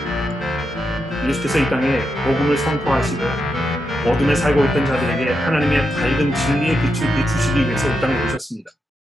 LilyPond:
<<
  \new Staff \with { instrumentName = "Pipe organ" } { \time 4/4 \key bes \major \tempo 4 = 86 << { d''8 c''16 bes'16 d''8 c''16 bes'16 a'8 c''16 bes'16 a'4 | g'8 bes'8 a'8 bes'8 c''8 d''8 c''16 e''16 d''8 | \key f \dorian c''4 f''4 ees''8 d''16 c''4~ c''16 | } \\ { r1 | r1 | c'8 d'8 c'8 d'8 ees'8 f'8 ees'16 fis'16 f'8 | } >> }
  \new Staff \with { instrumentName = "Pipe organ" } { \clef bass \time 4/4 \key bes \major <bes,, bes,>8 <d, d>8 <a,, a,>8 <bes,, bes,>8 <c, c>8 <d, d>8 <c, c>16 <e, e>16 <d, d>8 | <bes,, bes,>8 <c, c>16 <d, d>16 <e, e>8 <d, d>16 <bes,, bes,>16 <a,, a,>16 <bes,, bes,>16 <c, c>16 <d, d>16 <e, e>8 <f, f>8 | \key f \dorian <aes,, aes,>8 <bes,, bes,>8 <c, c>8 <bes,, bes,>8 <a,, a,>4 <c, c>8 <d, d>8 | }
>>